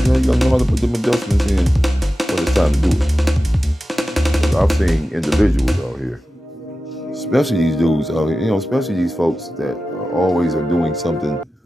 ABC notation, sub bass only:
X:1
M:4/4
L:1/16
Q:1/4=168
K:Cdor
V:1 name="Sub bass" clef=bass
C,,6 G,,, z C,, z4 z C,,2 | C,,6 G,,, z4 C,,4- C,, | D,,6 A,,, z D,, z4 z D,,2 | D,,6 A,,, z4 D,, A,,,2 A,,, G,, |
z16 | z16 | z16 | z16 |]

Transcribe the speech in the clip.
be you gotta know how to put them adjustments in when it's time to do it. But I've seen individuals out here, especially these dudes out here, you know, especially these folks that are always are doing something